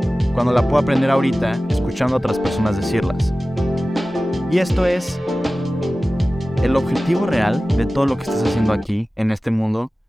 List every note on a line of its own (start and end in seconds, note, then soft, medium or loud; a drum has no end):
0.00 0.85 F1 medium
0.00 0.53 F3 medium
0.00 0.53 A3 medium
0.00 0.53 C4 medium
0.00 0.53 E4 medium
0.00 0.54 G4 loud
0.00 1.68 G4 medium
0.00 1.68 E5 medium
0.00 1.66 A5 medium
0.00 kick medium
0.00 closed hi-hat medium
0.00 cabasa medium
0.20 kick loud
0.20 closed hi-hat loud
0.20 cabasa soft
0.40 closed hi-hat medium
0.56 1.10 F3 loud
0.56 1.10 A3 medium
0.56 1.10 C4 medium
0.56 1.10 E4 medium
0.56 1.11 G4 loud
0.56 kick loud
0.56 closed hi-hat medium
0.56 cabasa medium
0.78 closed hi-hat medium
0.78 cabasa medium
0.95 snare loud
0.95 closed hi-hat medium
0.95 cabasa soft
1.14 1.65 F3 loud
1.14 1.66 A3 medium
1.14 1.66 C4 medium
1.14 1.66 E4 medium
1.14 1.66 G4 loud
1.14 closed hi-hat medium
1.33 1.45 C2 medium
1.33 closed hi-hat medium
1.33 cabasa medium
1.53 closed hi-hat medium
1.53 cabasa medium
1.69 1.83 G1 loud
1.69 1.85 G3 medium
1.69 1.85 A#3 medium
1.69 1.86 D4 medium
1.69 1.86 F4 medium
1.69 1.86 A4 loud
1.69 3.19 A4 medium
1.69 3.19 G5 medium
1.69 kick loud
1.69 closed hi-hat loud
1.69 cabasa soft
1.91 closed hi-hat medium
2.07 2.20 F1 loud
2.07 closed hi-hat medium
2.07 cabasa medium
2.27 2.78 G3 loud
2.27 2.78 A#3 medium
2.27 2.78 D4 medium
2.27 2.78 F4 medium
2.27 2.79 A4 loud
2.27 muted slap bass stroke soft
2.27 closed hi-hat medium
2.27 cabasa medium
2.45 2.91 D2 loud
2.45 snare loud
2.45 closed hi-hat loud
2.45 cabasa medium
2.66 closed hi-hat medium
2.81 3.53 F3 medium
2.81 3.53 A3 medium
2.81 3.53 C4 medium
2.81 3.53 E4 medium
2.81 3.53 G4 medium
2.81 closed hi-hat medium
2.81 cabasa medium
3.03 3.85 F1 medium
3.03 kick medium
3.03 closed hi-hat medium
3.03 cabasa medium
3.20 4.69 G4 medium
3.20 4.69 E5 medium
3.20 4.69 A5 loud
3.20 kick loud
3.20 closed hi-hat loud
3.20 cabasa soft
3.40 closed hi-hat medium
3.57 4.10 F3 loud
3.57 4.10 A3 medium
3.57 4.10 C4 medium
3.57 4.10 E4 medium
3.57 4.11 G4 loud
3.57 kick medium
3.57 closed hi-hat medium
3.57 cabasa medium
3.77 closed hi-hat medium
3.77 cabasa medium
3.95 snare loud
3.95 closed hi-hat medium
3.95 cabasa soft
4.14 4.65 F3 loud
4.14 4.65 A3 medium
4.14 4.66 C4 medium
4.14 4.66 E4 medium
4.14 4.66 G4 loud
4.14 closed hi-hat medium
4.33 4.45 C2 medium
4.33 closed hi-hat medium
4.33 cabasa medium
4.53 closed hi-hat medium
4.53 cabasa medium
4.69 4.83 A#1 loud
4.69 4.85 F3 medium
4.69 4.85 A#3 medium
4.69 4.86 C4 medium
4.69 4.86 D4 medium
4.69 5.81 A4 medium
4.69 4.86 A4 loud
4.69 5.81 C5 medium
4.69 5.82 D5 medium
4.69 kick loud
4.69 closed hi-hat loud
4.69 crash medium
4.69 cabasa soft
4.90 closed hi-hat medium
5.07 5.20 F1 medium
5.07 closed hi-hat medium
5.07 cabasa medium
5.27 5.78 F3 loud
5.27 5.78 A#3 medium
5.27 5.78 C4 medium
5.27 5.78 D4 medium
5.27 5.79 A4 loud
5.27 closed hi-hat medium
5.27 cabasa medium
5.44 5.90 F1 loud
5.44 snare loud
5.44 closed hi-hat loud
5.44 cabasa soft
5.65 closed hi-hat medium
5.81 6.53 F3 medium
5.81 6.53 A3 medium
5.81 6.53 C4 medium
5.81 6.53 E4 medium
5.81 6.53 G4 medium
5.81 7.68 G4 medium
5.81 7.68 E5 medium
5.81 7.68 A5 loud
5.81 closed hi-hat medium
5.81 cabasa medium
6.03 6.85 F1 loud
6.03 kick medium
6.03 closed hi-hat medium
6.03 cabasa medium
6.20 kick loud
6.20 closed hi-hat loud
6.20 cabasa soft
6.40 closed hi-hat medium
6.56 7.10 F3 loud
6.56 7.10 A3 medium
6.56 7.10 C4 medium
6.56 7.10 E4 medium
6.56 7.11 G4 loud
6.56 kick loud
6.56 closed hi-hat medium
6.56 cabasa medium
6.78 closed hi-hat medium
6.78 cabasa medium
6.95 snare loud
6.95 closed hi-hat loud
6.95 cabasa soft
7.14 7.65 F3 loud
7.14 7.65 A3 loud
7.14 7.66 C4 medium
7.14 7.66 E4 medium
7.14 7.66 G4 loud
7.14 closed hi-hat medium
7.32 7.45 C2 medium
7.32 closed hi-hat medium
7.32 cabasa medium
7.53 closed hi-hat medium
7.53 cabasa medium
7.69 7.82 G1 loud
7.69 7.85 G3 medium
7.69 7.85 A#3 medium
7.69 7.86 D4 medium
7.69 7.86 F4 medium
7.69 8.85 A4 medium
7.69 7.86 A4 medium
7.69 8.85 G5 medium
7.69 kick loud
7.69 closed hi-hat medium
7.69 cabasa soft
7.90 closed hi-hat medium
8.07 8.20 F1 medium
8.07 closed hi-hat medium
8.07 cabasa medium
8.26 8.78 G3 loud
8.26 8.78 A#3 medium
8.26 8.78 D4 medium
8.26 8.78 F4 medium
8.26 8.78 A4 loud
8.26 muted slap bass stroke soft
8.26 closed hi-hat medium
8.26 cabasa medium
8.45 8.85 D2 loud
8.45 snare loud
8.45 closed hi-hat loud
8.45 cabasa soft
8.65 closed hi-hat medium
8.81 8.85 F3 medium
8.81 8.85 A3 medium
8.81 8.85 C4 medium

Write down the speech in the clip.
cuando la puedo aprender ahorita escuchando a otras personas decirlas. Y esto es el objetivo real de todo lo que estás haciendo aquí, en este mundo,